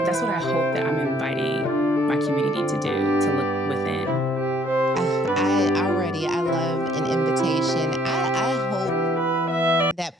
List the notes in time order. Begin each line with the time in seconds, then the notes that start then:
Already playing: B2 E3 E4 G4 C5 G5
0.14 B4
0.40 C3 C4 E4 G4 C5
0.45 E4 G5
0.75 A4
1.05 E4 G4 G5
1.36 G4
1.62 D3 A3 D4 F4
1.66 F4 D5
1.96 A4
2.25 D4 A4 D5
2.56 C4 F4
2.85 G2 B3 D4 G4 D5
4.05 C3 C4 E4 E5
4.37 G4
4.67 C4 C5 E5
4.97 A4
5.25 G2 B3 D4 B4 D5
5.58 G4
5.88 F4
6.19 F4
6.46 C3 C4 E4 E5
6.78 G4
7.08 C4 G4 E5
7.39 E4
7.66 C4 E4 G4 E5
8.85 E3 B3 E4 G4 E5
9.19 B4
9.48 B3 E5
9.80 D5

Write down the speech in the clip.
that's what I hope that I'm inviting my community to do, to look within. Uh, I already I love an invitation. I I hope that